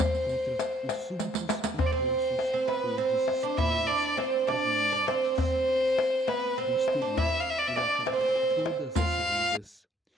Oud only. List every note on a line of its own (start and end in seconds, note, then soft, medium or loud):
1.79 1.91 C4 medium
1.92 2.52 C4 medium
2.54 2.69 C4 medium
2.68 2.99 B3 medium
2.98 3.43 C4 medium
3.43 3.57 D4 medium
3.58 3.86 E4 medium
3.88 4.17 D4 medium
4.17 4.45 C4 medium
4.47 4.91 D4 medium
4.92 5.08 D4 medium
5.08 5.37 C4 medium
5.38 6.30 C4 medium
6.27 6.58 B3 medium
6.58 7.01 C4 medium
7.02 7.17 D4 medium
7.17 7.39 E4 medium
7.76 8.04 D4 medium
8.06 8.12 C4 medium
8.13 8.20 C4 soft
8.21 8.27 C4 medium
8.29 8.34 C4 soft
8.36 8.42 C4 medium
8.43 8.49 C4 soft
8.50 8.58 C4 medium
8.59 8.66 C4 soft
8.95 9.58 F4 medium